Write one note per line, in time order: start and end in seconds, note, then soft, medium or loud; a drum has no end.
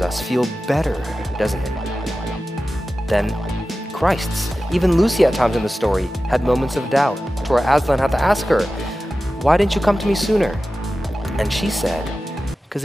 0.00 0.21 A1 medium
0.00 12.54 E3 medium
0.00 12.54 A3 medium
0.00 4.49 A4 medium
0.00 12.54 A5 medium
0.00 closed hi-hat medium
0.22 0.29 A3 medium
0.22 0.29 E4 medium
0.22 0.29 A4 loud
0.22 closed hi-hat soft
0.33 low woodblock medium
0.43 snare loud
0.43 closed hi-hat medium
0.64 closed hi-hat medium
0.74 kick loud
0.84 1.23 B1 loud
0.84 closed hi-hat medium
0.94 closed hi-hat soft
1.04 open hi-hat medium
1.25 1.44 A1 loud
1.25 kick loud
1.25 closed hi-hat medium
1.35 low woodblock medium
1.45 1.74 C2 loud
1.45 kick loud
1.45 closed hi-hat medium
1.56 low woodblock medium
1.66 closed hi-hat medium
1.76 2.15 A1 loud
1.86 1.92 A3 medium
1.86 1.92 E4 medium
1.86 1.92 A4 loud
1.86 closed hi-hat medium
1.96 low woodblock medium
2.06 snare loud
2.06 closed hi-hat medium
2.17 2.36 A1 medium
2.27 2.33 A3 medium
2.27 2.33 E4 medium
2.27 2.33 A4 loud
2.27 closed hi-hat medium
2.47 closed hi-hat medium
2.58 2.76 C2 loud
2.58 kick medium
2.58 closed hi-hat soft
2.58 low woodblock medium
2.68 open hi-hat loud
2.88 kick loud
2.88 closed hi-hat medium
2.98 low woodblock medium
3.08 kick loud
3.08 closed hi-hat medium
3.19 3.48 A1 loud
3.19 closed hi-hat soft
3.19 low woodblock medium
3.29 closed hi-hat medium
3.49 3.58 A1 loud
3.49 3.55 A3 medium
3.49 3.55 E4 medium
3.49 3.55 A4 loud
3.49 closed hi-hat medium
3.60 low woodblock medium
3.70 snare loud
3.70 closed hi-hat medium
3.70 reverse cymbal medium
3.90 closed hi-hat medium
4.00 4.50 A1 loud
4.00 kick loud
4.10 closed hi-hat medium
4.21 closed hi-hat soft
4.31 open hi-hat loud
4.51 4.70 A1 loud
4.51 11.02 E4 medium
4.51 kick loud
4.51 closed hi-hat medium
4.62 low woodblock medium
4.72 5.01 C2 loud
4.72 kick loud
4.72 closed hi-hat medium
4.82 low woodblock medium
4.92 closed hi-hat medium
5.02 5.42 A1 loud
5.12 5.19 A3 medium
5.12 5.19 E4 medium
5.12 5.19 A4 loud
5.12 closed hi-hat medium
5.23 low woodblock medium
5.33 snare loud
5.33 closed hi-hat medium
5.43 5.62 A1 loud
5.53 5.59 A3 medium
5.53 5.59 E4 medium
5.53 5.59 A4 loud
5.53 closed hi-hat medium
5.74 closed hi-hat medium
5.84 6.03 C2 loud
5.84 kick medium
5.84 closed hi-hat soft
5.84 low woodblock medium
5.94 open hi-hat loud
6.15 kick loud
6.15 closed hi-hat medium
6.25 low woodblock medium
6.35 kick loud
6.35 closed hi-hat medium
6.45 6.74 A1 medium
6.45 low woodblock medium
6.55 closed hi-hat medium
6.76 6.82 A3 medium
6.76 6.82 E4 medium
6.76 6.82 A4 loud
6.76 closed hi-hat medium
6.86 low woodblock medium
6.96 snare loud
6.96 closed hi-hat medium
7.17 closed hi-hat medium
7.27 kick loud
7.37 7.76 B1 loud
7.37 closed hi-hat medium
7.47 closed hi-hat soft
7.57 open hi-hat medium
7.78 7.97 A1 loud
7.78 kick loud
7.78 closed hi-hat medium
7.88 low woodblock medium
7.98 8.27 C2 loud
7.98 kick loud
7.98 closed hi-hat medium
8.09 low woodblock medium
8.19 closed hi-hat medium
8.29 8.68 A1 loud
8.39 8.45 A3 medium
8.39 8.45 E4 medium
8.39 8.45 A4 loud
8.39 closed hi-hat medium
8.49 low woodblock medium
8.59 snare loud
8.59 closed hi-hat medium
8.70 8.89 A1 medium
8.79 8.86 A3 medium
8.79 8.86 E4 medium
8.79 8.86 A4 loud
8.79 closed hi-hat medium
9.00 closed hi-hat medium
9.11 9.29 C2 loud
9.11 kick medium
9.11 closed hi-hat soft
9.11 low woodblock medium
9.21 open hi-hat medium
9.41 kick loud
9.41 closed hi-hat medium
9.52 low woodblock medium
9.62 kick loud
9.62 closed hi-hat medium
9.72 10.01 A1 loud
9.72 low woodblock medium
9.82 closed hi-hat medium
10.02 10.31 G1 loud
10.02 10.08 A3 medium
10.02 10.08 E4 medium
10.02 10.08 A4 loud
10.02 closed hi-hat medium
10.13 low woodblock medium
10.23 snare loud
10.23 closed hi-hat medium
10.33 10.52 E1 loud
10.43 closed hi-hat medium
10.54 11.03 A1 loud
10.54 kick loud
10.64 closed hi-hat medium
10.74 closed hi-hat soft
10.84 open hi-hat medium
11.04 11.23 A1 medium
11.04 12.54 B3 medium
11.04 kick loud
11.04 closed hi-hat medium
11.15 low woodblock medium
11.25 11.54 C2 loud
11.25 kick loud
11.25 closed hi-hat medium
11.35 low woodblock medium
11.45 closed hi-hat medium
11.56 11.95 A1 loud
11.65 11.72 A3 medium
11.65 11.72 E4 medium
11.65 11.72 A4 loud
11.65 closed hi-hat soft
11.76 low woodblock medium
11.86 snare loud
11.86 closed hi-hat medium
11.96 12.15 A1 loud
12.06 12.13 A3 medium
12.06 12.13 E4 medium
12.06 12.13 A4 medium
12.06 closed hi-hat medium
12.27 closed hi-hat medium
12.37 12.54 C2 loud
12.37 kick medium
12.37 closed hi-hat soft
12.37 low woodblock medium
12.47 open hi-hat medium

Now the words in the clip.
us feel better, doesn't it, than Christ's. Even Lucy, at times in the story, had moments of doubt to where Aslan had to ask her, Why didn't you come to me sooner? And she said, Because